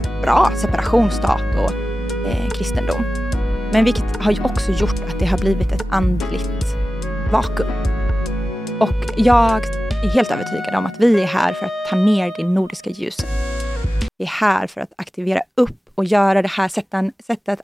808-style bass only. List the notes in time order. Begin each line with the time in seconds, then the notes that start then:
0.04 G#1
0.69 G#1
0.86 G#1
1.27 G#1
2.33 G#1
2.74 G#1
3.33 E1
3.97 E1
4.56 E1
5.20 E1
5.38 E1
5.62 E1
6.03 F#1
6.61 F#1
7.26 F#1
7.44 F#1
7.85 F#1
8.09 F#1
8.90 F#1
9.32 F#1
13.19 A1
13.84 A1
14.01 A1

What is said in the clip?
bra separation stat och eh, kristendom. Men vilket har ju också gjort att det har blivit ett andligt vakuum. Och jag är helt övertygad om att vi är här för att ta ner det nordiska ljuset. Vi är här för att aktivera upp och göra det här, sätta, en, sätta ett